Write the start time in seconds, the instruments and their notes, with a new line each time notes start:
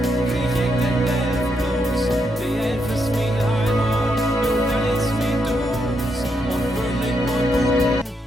Already playing: double bass section B1, cello section B2, viola section C#4, violin section B4 D#5, ambient pad B4 C#5 D#5
2.36 double bass section A1, cello section A2, viola section C#4, violin section B4 E5, ambient pad B4 C#5 E5
3.67 vibraphone D#6
5.80 double bass section B1, cello section B2, viola section C#4, ambient pad B4 C#5 D#5, violin section B4 D#5 B5 F#6